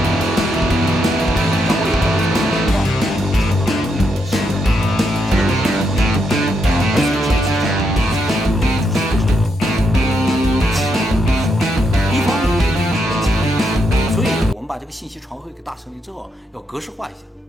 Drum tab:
CC |x-x-x-x-x-x-x-x-|x-x-x-x-x-x-x---|x-x-x-x-x-x-x-x-|x-x-x-x-x-x-x-x-|
HH |----------------|----------------|----------------|----------------|
SD |----o-------o---|----o-------o-o-|----o-------o---|----o-------o---|
FT |----------------|----------------|----------------|----------------|
BD |-------oo------o|o------oo-------|o-------o-------|o-------o-------|

CC |x-x-x-x-x-x-x-x-|x-x-x-x-x-x-----|x---------------|----------------|
HH |----------------|----------------|--o-o-o-o-o-o-o-|o-o-o-o-o-o-o-o-|
SD |----o-------o---|----o-------o---|----o-------o---|----o-------o---|
FT |----------------|--------------o-|----------------|----------------|
BD |o-------o-------|o-------o-------|o-----o-o-----o-|o-----o-o-----o-|

CC |----------------|----------------|----------------|
HH |o-o-o-o-o-o-o-o-|o-o-o-o-o-o-----|o-o-o-o-o-o-o-o-|
SD |----o-------o---|----o-------o-o-|----o-------o---|
FT |----------------|----------------|----------------|
BD |o-----o-o-----o-|o-----o-o-------|o-----o-o-----o-|